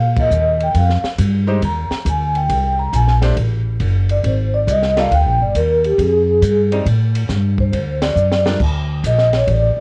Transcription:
0.00 0.30 A#2 medium
0.00 0.18 F5 medium
0.17 0.59 D#5 medium
0.17 kick medium
0.17 ride medium
0.30 0.73 D#2 medium
0.30 hi-hat pedal medium
0.60 0.76 G5 medium
0.60 ride soft
0.74 1.02 F2 medium
0.74 1.04 F5 medium
0.74 kick soft
0.74 ride medium
0.89 snare soft
1.03 muted upright bass stroke soft
1.03 snare soft
1.18 1.61 G2 medium
1.18 kick soft
1.18 hi-hat pedal medium
1.18 ride medium
1.47 1.60 G#3 medium
1.47 1.60 D#4 medium
1.47 1.61 G4 medium
1.47 1.61 C5 medium
1.62 1.89 D#2 medium
1.62 2.04 A#5 medium
1.62 kick soft
1.62 ride medium
1.90 muted upright bass stroke soft
1.90 snare soft
2.05 2.48 D2 medium
2.05 kick soft
2.05 hi-hat pedal medium
2.05 ride medium
2.09 2.36 G#5 medium
2.35 2.76 G5 medium
2.35 ride soft
2.49 2.91 C2 medium
2.49 kick soft
2.49 ride medium
2.79 2.93 A#5 loud
2.93 3.35 A#1 medium
2.93 3.12 G#5 medium
2.93 kick soft
2.93 hi-hat pedal medium
2.93 ride medium
3.08 snare soft
3.22 3.35 A3 medium
3.22 3.35 D4 medium
3.22 3.35 G4 medium
3.22 3.36 C5 medium
3.22 snare soft
3.22 ride soft
3.37 3.79 A1 medium
3.37 kick soft
3.37 ride medium
3.80 4.22 F#1 medium
3.80 kick soft
3.80 hi-hat pedal soft
3.80 ride medium
4.09 4.24 D5 medium
4.09 ride soft
4.24 4.66 G#1 medium
4.24 4.54 C5 medium
4.24 kick soft
4.24 ride medium
4.54 4.67 D5 medium
4.67 5.09 C2 medium
4.67 4.97 D#5 medium
4.67 kick soft
4.67 hi-hat pedal medium
4.67 ride medium
4.82 snare soft
4.97 5.10 G3 medium
4.97 5.10 A#3 medium
4.97 5.10 F4 medium
4.97 5.10 A4 medium
4.97 5.12 F5 medium
4.97 snare soft
4.97 ride soft
5.11 5.26 D2 medium
5.11 5.41 G5 medium
5.11 kick soft
5.11 ride medium
5.26 5.39 A#1 medium
5.40 5.53 G1 medium
5.40 5.55 D5 medium
5.55 5.97 D#2 medium
5.55 5.84 A#4 medium
5.55 kick soft
5.55 hi-hat pedal medium
5.55 ride medium
5.84 5.99 G4 medium
5.84 ride soft
5.98 6.40 F2 medium
5.98 6.68 G#4 medium
5.98 kick soft
5.98 ride medium
6.42 6.84 G2 medium
6.42 kick soft
6.42 hi-hat pedal medium
6.42 ride medium
6.72 6.84 G3 medium
6.72 6.85 C4 medium
6.72 6.85 D#4 medium
6.72 ride soft
6.86 7.28 A2 medium
6.86 kick soft
6.86 ride medium
7.15 ride medium
7.29 7.71 G2 medium
7.29 kick soft
7.29 snare soft
7.29 hi-hat pedal medium
7.58 8.00 C5 medium
7.58 kick medium
7.73 8.15 D2 medium
7.73 kick soft
7.73 ride medium
8.02 8.43 D5 medium
8.02 snare medium
8.02 ride medium
8.15 8.58 F#2 medium
8.15 hi-hat pedal medium
8.32 snare medium
8.46 8.59 G3 medium
8.46 8.59 D4 medium
8.46 8.59 F4 medium
8.46 8.59 A#4 medium
8.46 snare medium
8.60 9.02 D2 medium
8.60 kick medium
8.60 crash medium
9.04 9.46 A#1 medium
9.04 9.33 D#5 medium
9.04 kick soft
9.04 hi-hat pedal medium
9.04 ride medium
9.18 snare soft
9.33 9.48 C#5 medium
9.33 snare soft
9.33 ride soft
9.47 9.74 A1 medium
9.47 kick soft
9.47 ride medium
9.77 muted upright bass stroke soft

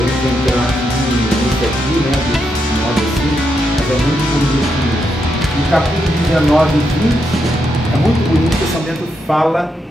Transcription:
0.00 0.46 C3 medium
0.00 0.47 G3 medium
0.00 0.48 G3 medium
0.00 0.47 C4 loud
0.00 0.48 C4 loud
0.06 0.20 C2 medium
0.06 0.47 C3 medium
0.06 0.47 G3 medium
0.06 0.48 C4 medium
0.06 crash medium
0.28 0.41 C2 medium
0.28 crash medium
0.48 0.75 C2 loud
0.48 1.09 C3 loud
0.48 1.10 G3 loud
0.48 0.69 B3 medium
0.48 1.09 C4 loud
0.48 kick loud
0.48 crash loud
0.69 1.08 B3 medium
0.69 kick medium
0.69 crash medium
0.89 1.03 C2 loud
0.89 crash loud
1.10 1.23 C2 loud
1.10 1.72 C3 medium
1.10 1.72 G3 medium
1.10 1.71 C4 loud
1.10 crash medium
1.31 1.44 C2 loud
1.31 snare loud
1.31 crash loud
1.51 1.65 C2 loud
1.51 kick medium
1.51 crash medium
1.63 snare soft
1.72 1.99 C2 medium
1.72 2.13 C3 medium
1.72 2.13 G3 medium
1.72 2.14 C4 medium
1.72 crash medium
1.94 crash medium
2.13 2.27 D2 loud
2.13 2.75 D3 loud
2.13 2.75 A3 loud
2.13 2.74 D4 loud
2.13 kick loud
2.13 crash medium
2.34 2.47 D2 medium
2.34 2.73 F#4 loud
2.34 kick medium
2.34 crash medium
2.54 2.81 D2 loud
2.54 crash medium
2.75 3.36 D3 medium
2.75 3.37 A3 medium
2.75 3.36 D4 medium
2.75 crash medium
2.96 3.09 D2 loud
2.96 3.19 E4 loud
2.96 snare loud
2.96 crash medium
3.16 3.30 D2 loud
3.16 3.37 D4 loud
3.16 kick medium
3.16 crash medium
3.28 snare soft
3.37 3.51 D2 medium
3.37 3.57 D3 medium
3.37 3.58 A3 medium
3.37 3.80 C#4 loud
3.37 3.58 D4 medium
3.37 crash medium
3.58 3.71 A1 loud
3.58 4.19 A2 loud
3.58 4.20 E3 loud
3.58 4.20 A3 loud
3.58 crash medium
3.78 4.05 A1 loud
3.78 3.99 F#4 loud
3.78 kick loud
3.78 crash medium
3.99 4.38 E4 medium
3.99 kick medium
3.99 crash medium
4.19 4.33 A1 loud
4.19 4.60 A2 medium
4.19 4.61 E3 medium
4.19 4.61 A3 medium
4.19 crash loud
4.40 4.54 A1 loud
4.40 crash medium
4.61 4.75 E1 loud
4.61 5.22 E2 loud
4.61 5.23 B2 loud
4.61 5.22 E3 loud
4.61 snare medium
4.81 4.95 E1 loud
4.81 high tom medium
4.92 high tom medium
5.03 5.30 E1 loud
5.03 mid tom medium
5.23 5.42 E2 medium
5.23 5.44 B2 medium
5.23 5.43 E3 medium
5.23 floor tom loud
5.34 floor tom loud
5.43 8.43 E1 loud
5.43 8.50 E2 loud
5.43 8.53 B2 loud
5.43 kick loud
5.43 crash medium
5.48 8.55 E3 loud
5.65 kick medium
5.65 crash soft
5.76 crash soft
5.86 kick medium
5.86 crash medium
5.96 crash soft
6.06 kick medium
6.06 crash medium
6.17 crash medium
6.27 kick medium
6.27 crash medium
6.38 crash medium
6.48 kick medium
6.48 crash medium
6.59 crash medium
6.69 kick medium
6.69 crash soft
6.80 crash medium
6.90 kick medium
6.90 crash medium
7.02 crash medium
7.11 kick medium
7.11 crash medium
7.22 crash medium
7.33 snare loud
7.44 snare loud
7.54 high tom loud
7.64 high tom loud
7.75 high tom loud
7.85 mid tom loud
7.95 mid tom loud
8.05 mid tom loud
8.15 mid tom loud
8.26 mid tom loud
8.36 floor tom loud
8.46 floor tom loud
8.51 8.69 E1 loud
8.51 8.70 E2 loud
8.51 8.71 B2 loud
8.51 kick loud
8.51 snare loud
8.51 crash loud
8.55 8.72 E3 loud

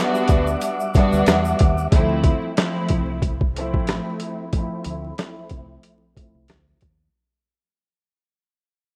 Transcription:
0.00 0.72 G3 loud
0.00 1.88 G3 medium
0.00 0.73 B3 loud
0.00 0.73 D4 loud
0.00 0.74 F#4 loud
0.00 1.88 E5 medium
0.00 1.88 F#5 medium
0.00 1.88 D6 medium
0.15 shaker medium
0.28 0.55 D2 medium
0.28 kick medium
0.28 closed hi-hat medium
0.28 shaker medium
0.47 shaker medium
0.61 closed hi-hat medium
0.61 shaker medium
0.80 shaker medium
0.94 1.55 G3 loud
0.94 1.55 B3 loud
0.94 1.55 D4 loud
0.94 1.56 F#4 loud
0.94 kick loud
0.94 closed hi-hat medium
0.94 shaker soft
1.13 1.24 D2 loud
1.13 shaker medium
1.26 1.52 E2 loud
1.26 snare loud
1.26 closed hi-hat medium
1.26 shaker medium
1.45 shaker medium
1.59 1.86 D#2 medium
1.59 kick medium
1.59 closed hi-hat medium
1.78 shaker soft
1.90 2.32 D2 loud
1.90 2.52 F3 medium
1.90 2.52 A3 loud
1.90 2.53 C4 medium
1.90 2.53 E4 loud
1.90 kick loud
1.90 closed hi-hat loud
2.24 kick loud
2.24 closed hi-hat medium
2.55 3.32 F3 loud
2.55 3.33 A3 medium
2.55 3.33 C4 medium
2.55 3.34 E4 loud
2.55 snare loud
2.55 closed hi-hat loud
2.89 3.74 C2 medium
2.89 kick medium
2.89 closed hi-hat medium
3.22 kick medium
3.22 closed hi-hat medium
3.41 kick medium
3.55 4.46 F3 loud
3.55 4.47 A3 medium
3.55 4.47 C4 medium
3.55 4.47 E4 loud
3.55 closed hi-hat medium
3.74 3.99 A1 medium
3.74 kick loud
3.87 snare loud
3.87 closed hi-hat medium
4.20 closed hi-hat medium
4.52 5.13 F3 loud
4.52 5.13 A3 medium
4.52 5.14 C4 medium
4.52 5.14 E4 loud
4.52 kick loud
4.52 closed hi-hat loud
4.84 5.11 D2 loud
4.84 closed hi-hat medium
5.17 5.94 F3 medium
5.17 5.94 A3 medium
5.17 5.95 C4 medium
5.17 5.95 E4 loud
5.17 snare loud
5.17 closed hi-hat loud
5.49 5.76 C2 medium
5.49 kick medium
5.49 closed hi-hat medium
5.83 closed hi-hat medium
6.14 6.76 F3 loud
6.14 6.76 A3 medium
6.14 6.77 C4 medium
6.14 6.77 E4 loud
6.14 kick medium
6.14 closed hi-hat medium
6.35 6.46 C2 medium
6.48 6.74 D2 loud
6.48 snare loud
6.48 closed hi-hat medium
6.81 7.07 D#2 medium
6.81 kick medium
6.81 closed hi-hat medium

